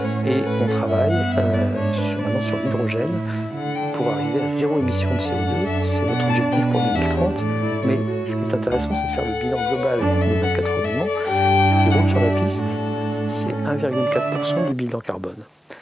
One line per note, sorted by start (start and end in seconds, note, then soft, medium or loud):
0.00 0.41 A2 medium
0.00 0.24 C#4 soft
0.00 0.25 F#5 soft
0.04 0.24 C#5 medium
0.24 0.67 C#4 soft
0.24 0.47 A4 medium
0.24 0.67 F#5 medium
0.46 0.84 A2 medium
0.46 0.67 B4 medium
0.67 0.89 C#4 soft
0.67 0.75 A4 medium
0.67 0.89 F#5 soft
0.88 1.28 G2 medium
0.88 1.10 E5 medium
1.10 1.53 B3 soft
1.10 1.53 E5 soft
1.10 1.33 F#5 medium
1.31 1.71 G2 medium
1.31 1.53 E5 medium
1.54 1.76 B3 soft
1.54 1.62 D5 medium
1.54 1.75 E5 soft
1.75 2.15 G#2 medium
1.75 1.97 D4 soft
1.75 1.99 C#5 medium
1.75 1.98 E5 soft
1.97 2.20 D4 soft
1.97 2.20 B4 medium
1.97 2.21 E5 soft
2.19 2.60 A2 medium
2.19 2.67 D5 medium
2.43 2.87 E4 soft
2.43 2.86 E5 soft
2.66 3.05 A2 soft
2.66 3.10 C#5 medium
2.86 3.32 E4 soft
2.86 3.31 E5 soft
3.10 3.50 A2 soft
3.32 3.54 E4 soft
3.32 3.52 E5 soft
3.53 3.92 D3 soft
3.53 4.00 A4 soft
3.53 3.77 F#5 medium
3.75 4.18 D4 soft
3.75 3.95 G5 medium
3.96 4.35 D3 medium
3.96 4.40 B4 soft
3.96 4.38 F#5 medium
4.20 4.61 D4 soft
4.38 4.77 D3 medium
4.38 4.84 A4 medium
4.38 4.46 F#5 medium
4.60 4.82 D4 soft
4.60 4.83 C#5 medium
4.82 5.20 F#2 medium
4.82 5.03 D4 soft
4.82 5.26 B4 medium
4.82 5.05 D5 medium
5.03 5.45 D4 soft
5.03 5.27 E5 medium
5.25 5.62 F#2 medium
5.25 6.09 A4 medium
5.25 5.67 F#5 medium
5.46 5.87 D4 soft
5.67 6.05 F#2 medium
5.67 5.87 E5 medium
5.88 6.10 D4 medium
5.88 6.10 D5 medium
6.08 6.48 B2 medium
6.08 6.54 D5 medium
6.08 6.29 F#5 loud
6.30 6.73 D4 medium
6.30 6.38 A5 medium
6.52 6.90 B2 medium
6.52 6.96 B4 medium
6.52 6.60 G5 medium
6.73 6.96 D4 medium
6.73 6.97 F#5 medium
6.95 7.34 E2 medium
6.95 7.17 D4 medium
6.95 7.41 G4 medium
6.95 7.16 E5 medium
7.17 7.39 D4 soft
7.17 7.25 C#5 medium
7.39 7.78 A2 medium
7.39 8.49 A4 medium
7.39 7.84 D5 medium
7.62 7.79 E4 soft
7.83 8.22 A2 medium
7.83 7.91 E4 medium
7.83 8.49 C#5 medium
8.06 8.30 F#4 soft
8.28 8.66 A2 soft
8.28 8.72 E4 soft
8.71 9.08 D2 medium
8.71 8.92 D4 soft
8.71 8.79 F#5 medium
8.91 9.15 G5 medium
9.13 9.57 A4 medium
9.13 9.55 F#5 medium
9.56 10.01 B4 medium
9.56 9.77 F#5 medium
9.78 10.00 C#5 medium
9.99 10.36 F#2 medium
9.99 10.20 D4 medium
9.99 10.84 A4 medium
9.99 10.23 D5 medium
10.21 10.43 E5 medium
10.43 10.51 F#5 loud
10.63 10.86 D5 medium
10.85 11.29 A4 medium
10.85 11.07 E5 loud
11.07 11.27 D5 medium
11.28 12.55 G2 medium
11.28 12.11 D4 medium
11.28 11.71 G4 medium
11.28 11.91 G5 loud
11.71 12.15 E4 medium
11.91 11.99 F#5 medium
12.13 12.58 D4 medium
12.13 12.60 G4 medium
12.13 12.34 E5 medium
12.34 12.42 D5 medium
12.57 13.69 A2 medium
12.57 13.48 D4 soft
12.57 13.70 F#4 medium
12.57 13.67 A4 medium
13.47 13.71 C#4 soft
13.91 14.72 D3 soft
13.91 14.72 D4 soft
13.91 14.15 D5 medium
13.91 14.36 A5 soft
14.13 14.36 E5 medium
14.34 14.56 D5 medium
14.34 14.72 F#5 soft
14.56 14.64 C#5 medium